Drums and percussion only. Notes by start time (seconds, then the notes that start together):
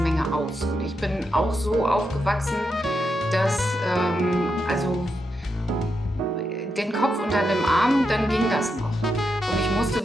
0.11 ride
0.25 ride
0.48 ride
0.61 ride
0.98 hi-hat pedal, ride
1.22 ride
1.73 ride
1.98 snare
2.10 hi-hat pedal, ride
2.47 hi-hat pedal, ride
2.71 ride
2.83 ride
3.21 hi-hat pedal, ride
3.45 ride
3.58 ride
3.95 ride
4.19 ride
4.33 ride
4.57 snare
4.70 hi-hat pedal, ride
4.94 ride
5.07 ride
5.44 hi-hat pedal, ride
5.68 ride
5.81 ride
6.05 kick
7.30 ride
7.66 hi-hat pedal, ride
7.91 ride
8.41 ride
8.78 ride
8.91 snare
9.03 snare
9.15 hi-hat pedal, ride
9.52 ride
9.89 hi-hat pedal, ride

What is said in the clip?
Menge aus. Und ich bin auch so aufgewachsen, dass ähm, also den Kopf unter dem Arm, dann ging das noch. Und ich musste